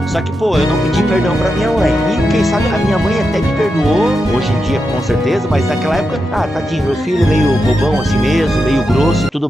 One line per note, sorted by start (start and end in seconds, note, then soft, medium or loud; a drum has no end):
0.00 0.29 F#2 loud
0.00 0.52 F#3 medium
0.00 0.54 A#3 medium
0.00 0.26 C#5 medium
0.00 0.25 F#5 medium
0.00 0.53 A#5 medium
0.00 snare medium
0.12 0.21 F#2 medium
0.12 concert bass drum medium
0.12 snare medium
0.33 snare medium
0.52 0.63 B1 loud
0.52 1.11 B2 loud
0.52 0.92 D#3 loud
0.52 1.60 F#3 medium
0.52 0.92 F#3 loud
0.52 1.60 B3 medium
0.52 0.91 D#4 loud
0.52 1.74 B4 medium
0.52 0.93 D#5 loud
0.52 1.74 F#5 loud
0.52 1.50 B5 loud
0.52 concert bass drum medium
0.52 snare medium
0.52 crash soft
0.56 0.93 D#5 loud
0.74 0.84 B1 medium
0.74 snare medium
0.84 snare medium
0.94 1.03 B1 medium
0.94 1.08 G#3 loud
0.94 1.08 B3 loud
0.94 1.08 G#4 loud
0.94 1.00 G#5 loud
0.94 concert bass drum medium
0.94 snare medium
1.04 1.22 F#4 loud
1.04 1.22 F#5 loud
1.04 snare medium
1.08 1.14 F#3 loud
1.08 1.22 A#3 loud
1.08 1.14 F#5 medium
1.14 1.24 B1 loud
1.14 snare medium
1.22 1.76 D#3 loud
1.22 1.76 F#3 loud
1.22 1.76 D#4 loud
1.22 1.76 D#5 loud
1.34 1.45 B1 medium
1.34 concert bass drum medium
1.34 snare medium
1.56 1.64 B1 medium
1.56 snare medium
1.66 snare medium
1.76 1.86 B1 loud
1.76 2.18 D#3 loud
1.76 2.18 F#3 medium
1.76 2.18 F#3 loud
1.76 1.86 B3 medium
1.76 2.18 D#4 loud
1.76 2.21 B4 medium
1.76 2.18 D#5 loud
1.76 2.20 F#5 loud
1.76 1.98 B5 medium
1.76 concert bass drum medium
1.76 snare medium
1.87 snare soft
1.96 2.18 A#3 medium
1.96 2.19 A#5 medium
1.96 snare medium
2.17 2.26 C#2 loud
2.17 3.42 C#3 medium
2.17 2.59 E3 loud
2.17 2.60 G#3 loud
2.17 3.42 G#3 medium
2.17 2.59 E4 loud
2.17 3.42 C#5 loud
2.17 3.43 C#5 medium
2.17 2.60 E5 loud
2.17 3.42 G#5 medium
2.17 concert bass drum medium
2.39 2.48 C#2 medium
2.39 snare medium
2.58 2.69 C#2 medium
2.58 2.74 A#3 loud
2.58 2.73 C#4 loud
2.58 2.73 A#4 loud
2.58 2.74 A#5 loud
2.58 concert bass drum medium
2.58 snare medium
2.70 2.87 B3 loud
2.70 2.86 G#4 loud
2.74 2.88 G#3 loud
2.74 2.88 G#5 medium
2.74 2.88 G#5 loud
2.80 2.89 C#2 loud
2.80 snare medium
2.86 3.42 E3 loud
2.86 3.41 G#3 loud
2.86 3.42 E4 loud
2.86 3.43 E5 loud
2.86 3.44 E5 loud
2.90 snare medium
3.00 3.10 C#2 medium
3.00 concert bass drum medium
3.00 snare medium
3.22 3.31 C#2 medium
3.22 snare medium
3.32 snare medium
3.42 3.51 C#2 medium
3.42 3.49 C#3 medium
3.42 3.84 C#3 medium
3.42 3.56 E3 loud
3.42 3.84 G#3 medium
3.42 3.57 C#4 loud
3.42 3.48 C#5 loud
3.42 3.83 C#5 medium
3.42 3.84 C#5 medium
3.42 3.57 C#5 medium
3.42 3.82 G#5 medium
3.42 concert bass drum medium
3.42 snare medium
3.55 3.63 D#3 loud
3.55 3.70 F#3 medium
3.55 3.72 D#4 loud
3.55 3.70 D#5 medium
3.63 snare medium
3.70 3.77 E3 medium
3.70 3.76 G#3 medium
3.70 3.84 E4 loud
3.70 3.84 E5 loud
3.70 3.85 E5 loud
3.82 3.92 G#1 loud
3.82 4.23 D#3 medium
3.82 4.26 D#3 loud
3.82 4.25 G#3 loud
3.82 4.23 B3 medium
3.82 4.26 D#4 loud
3.82 4.24 B4 medium
3.82 4.24 D#5 medium
3.82 4.26 D#5 loud
3.82 4.25 G#5 medium
3.82 concert bass drum medium
3.82 snare medium
4.05 4.14 G#1 medium
4.05 snare medium
4.15 snare medium
4.24 4.34 G#1 medium
4.24 4.40 G#3 loud
4.24 5.07 B3 medium
4.24 4.40 B3 loud
4.24 5.07 D#4 medium
4.24 4.40 G#4 loud
4.24 5.07 B4 medium
4.24 5.07 D#5 medium
4.24 4.77 G#5 medium
4.24 4.40 G#5 loud
4.24 4.41 G#5 loud
4.24 concert bass drum medium
4.24 snare medium
4.36 4.45 F#3 loud
4.36 4.54 A#3 loud
4.36 snare soft
4.40 4.54 F#4 loud
4.40 4.54 F#5 loud
4.46 4.55 G#1 medium
4.46 snare medium
4.53 4.67 D#3 medium
4.53 4.68 F#3 medium
4.53 4.68 D#4 loud
4.53 4.67 D#5 loud
4.53 4.67 D#5 medium
4.66 4.75 G#1 medium
4.66 5.09 C#3 medium
4.66 5.09 E3 medium
4.66 5.09 C#4 loud
4.66 5.09 C#5 medium
4.66 5.10 C#5 loud
4.66 concert bass drum medium
4.66 snare medium
4.88 4.96 G#1 medium
4.88 snare medium
4.98 snare medium
5.08 5.16 G#1 medium
5.08 5.50 B2 medium
5.08 5.50 D#3 medium
5.08 5.51 B3 loud
5.08 5.50 B3 medium
5.08 5.49 B4 medium
5.08 5.51 B4 medium
5.08 5.52 B4 medium
5.08 5.50 D#5 medium
5.08 5.50 G#5 medium
5.08 concert bass drum medium
5.08 snare medium
5.19 snare soft
5.29 snare soft
5.50 5.58 F#2 loud
5.50 5.92 D#3 medium
5.50 5.92 F#3 medium
5.50 5.92 B3 medium
5.50 5.93 B3 medium
5.50 5.93 F#4 loud
5.50 5.92 B4 medium
5.50 5.93 D#5 medium
5.50 5.93 F#5 loud
5.50 5.91 F#5 medium
5.50 5.93 F#5 loud
5.50 concert bass drum medium
5.50 snare medium
5.71 5.79 F#2 medium
5.92 6.00 F#2 medium
5.92 6.14 D#3 medium
5.92 6.07 D#3 medium
5.92 6.07 F#3 medium
5.92 6.35 B3 medium
5.92 6.08 D#4 medium
5.92 6.37 B4 medium
5.92 6.37 D#5 medium
5.92 6.08 D#5 medium
5.92 6.00 D#5 medium
5.92 6.34 F#5 medium
5.92 concert bass drum medium
5.92 snare medium
6.07 6.22 C#3 medium
6.07 6.21 E3 medium
6.07 6.22 C#4 medium
6.07 6.14 C#5 medium
6.07 6.15 C#5 medium
6.14 6.22 F#2 medium
6.14 6.36 E3 medium
6.21 6.36 B2 medium
6.21 6.36 D#3 medium
6.21 6.35 B3 medium
6.21 6.36 B4 medium
6.21 6.37 B4 medium
6.35 6.43 D#2 medium
6.35 6.79 D#3 medium
6.35 7.00 G3 medium
6.35 7.00 C#4 medium
6.35 6.98 D#4 medium
6.35 7.00 A#4 medium
6.35 7.00 C#5 medium
6.35 7.01 D#5 medium
6.35 6.79 D#5 medium
6.35 6.76 G5 medium
6.35 concert bass drum medium
6.35 snare medium
6.56 6.64 D#2 medium
6.77 6.86 D#2 medium
6.77 6.92 G3 medium
6.77 6.91 G5 medium
6.77 concert bass drum medium
6.77 snare medium
6.83 6.94 G6 medium
6.93 7.07 C4 medium
6.93 6.99 C6 medium
6.93 7.09 C7 medium
7.08 7.21 A#3 medium
7.08 7.22 A#5 medium
7.08 7.22 A#6 loud
7.20 7.58 G#1 loud
7.20 7.80 G#2 loud
7.20 8.84 D#3 medium
7.20 7.63 G#3 loud
7.20 9.29 G#3 medium
7.20 7.41 G#3 medium
7.20 9.29 C4 medium
7.20 7.41 D#4 medium
7.20 9.29 C5 medium
7.20 7.42 C5 medium
7.20 7.63 G#5 loud
7.20 7.64 G#6 loud
7.20 concert bass drum medium
7.20 crash soft
7.42 7.64 C4 medium
7.42 7.64 G#4 medium
7.42 7.64 D#5 medium
7.42 snare medium
7.63 8.00 G#1 medium
7.63 7.84 G#3 medium
7.63 7.68 A#3 loud
7.63 7.84 D#4 medium
7.63 7.85 C5 medium
7.63 7.77 A#5 loud
7.63 7.77 A#6 loud
7.63 concert bass drum medium
7.63 snare medium
7.77 7.83 G#3 loud
7.77 7.92 G#5 loud
7.77 7.84 G#6 loud
7.84 8.05 C4 medium
7.84 8.05 G#4 medium
7.84 8.05 D#5 medium
7.91 7.97 G3 loud
7.91 8.05 G5 medium
7.91 8.05 G6 loud
7.91 snare medium
8.04 8.42 G#1 medium
8.04 8.46 G#3 loud
8.04 8.24 G#3 medium
8.04 8.25 D#4 medium
8.04 8.25 C5 loud
8.04 8.44 D#5 medium
8.04 8.45 G#5 loud
8.04 8.48 G#6 loud
8.04 concert bass drum medium
8.04 snare medium
8.26 8.47 C4 medium
8.26 8.48 G#4 medium
8.26 8.48 D#5 medium
8.26 snare medium
8.36 snare medium
8.45 8.83 G#1 medium
8.45 8.88 D#3 medium
8.45 8.67 G#3 medium
8.45 8.67 D#4 medium
8.45 8.68 C5 medium
8.45 8.87 D#5 medium
8.45 8.87 G#5 loud
8.45 8.88 D#6 loud
8.45 concert bass drum medium
8.45 snare medium
8.57 snare medium
8.67 8.88 C4 medium
8.67 8.89 G#4 medium
8.67 8.88 D#5 medium
8.67 snare medium
8.87 9.24 G#1 loud
8.87 9.29 G#2 loud
8.87 9.29 F3 loud
8.87 9.29 F3 medium
8.87 9.08 G#3 medium
8.87 9.08 F4 medium
8.87 9.21 F5 loud
8.87 9.29 F5 loud
8.87 9.29 F6 loud
8.87 concert bass drum medium
8.87 snare medium
8.92 9.09 F4 medium
8.92 9.09 C5 medium
9.09 9.29 C4 medium
9.09 9.29 G#4 medium
9.09 9.29 F5 medium
9.09 snare medium
9.20 snare medium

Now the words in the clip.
Só que, pô, eu não pedi perdão pra minha mãe. E quem sabe a minha mãe até me perdoou, hoje em dia com certeza, mas naquela época, ah, tadinho, meu filho é meio bobão assim mesmo, meio grosso e tudo